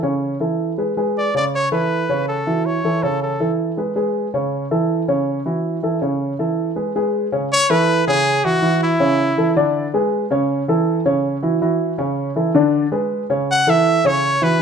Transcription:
0.03 C#3 C#4 C#5
0.40 E3 E4 A4
0.78 G#3 G#4 B4
0.97 G#3 G#4 B4
1.18 D5
1.34 C#3 C#4 C#5 D5
1.56 C#5
1.72 E3 E4 A4 B4
2.09 C#3 C#4 C#5
2.28 A4
2.47 E3 E4 F#4
2.66 C#5
2.84 E3 E4 A4
3.03 C#3 C#4 A4 C#5
3.22 A4
3.40 E3 E4 A4
3.77 G#3 G#4 B4
3.96 G#3 G#4 B4
4.34 C#3 C#4 C#5
4.71 E3 E4 A4
5.08 C#3 C#4 C#5
5.46 E3 E4 F#4
5.83 E3 E4 A4
6.02 C#3 C#4 C#5
6.39 E3 E4 A4
6.76 G#3 G#4 B4
6.96 G#3 G#4 B4
7.32 C#3 C#4 C#5
7.53 C#5
7.70 E3 E4 A4 B4
8.07 C#3 C#4 G#4 C#5
8.45 E3 E4 F#4
8.62 E3 E4 F#4
8.83 E4
9.00 C#3 C#4 C#5
9.37 E3 E4 A4
9.56 D3 D4 D5
9.94 G#3 G#4 B4
10.30 C#3 C#4 C#5
10.68 E3 E4 A4
11.05 C#3 C#4 C#5
11.43 E3 E4 F#4
11.62 E3 E4 F#4
11.98 C#3 C#4 C#5
12.36 E3 E4 A4
12.54 D3 D4 D5
12.92 G#3 G#4 B4
13.30 C#3 C#4 C#5
13.52 F#5
13.67 E3 E4 A4 E5
14.05 C#3 C#4 C#5
14.42 E3 E4 F#4 B4

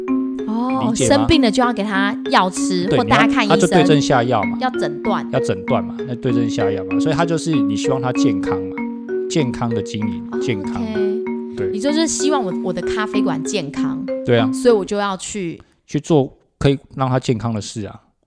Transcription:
0.08 C4
0.39 G#4
0.70 C4
1.01 C5
1.32 C4
1.63 G#4
1.95 C4
2.26 G#4
2.57 C#4
2.88 A#4
3.18 C#4
3.50 A#4
3.81 C#4
4.12 G#4
4.43 A#3
4.74 F4
5.05 A#3
5.36 A#4
5.68 A#3
5.99 G#4
6.29 C#4
6.60 A#4
6.91 C#4
7.22 G#4
7.53 C#4
7.84 A#4
8.16 C#4
8.47 A#4
8.78 A#3
9.09 F#4
9.40 A#3
9.71 A#4
10.02 A#3
10.33 F#4
10.64 A#3
10.95 F#4
11.27 A#3
11.57 F#4
11.89 A#3
12.20 F#4
12.51 A#3
12.83 F#4
13.14 C4
13.45 G#4
13.77 C4
14.08 C5
14.39 C4
14.70 G#4

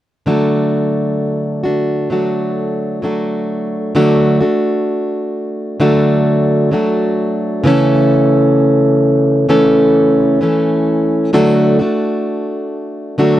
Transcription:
0.26 D3 F#3 A3 D4 F#4
1.64 A3 D4 F#4
2.10 F#3 A3 D4 F#4
3.02 F#3 A3 D4 F#4
3.95 D3 F#3 A3 D4 F#4
4.40 A3 D4 F#4
5.80 D3 F#3 A3 D4 F#4
6.71 F#3 A3 D4 F#4
7.64 C#3 E3 A3 C#4 A4
9.49 C#3 E3 A3 C#4 A4
10.41 E3 A3 C#4 A4
11.33 D3 F#3 A3 D4 F#4
11.79 A3 D4 F#4
13.18 D3 F#3 A3 D4 F#4

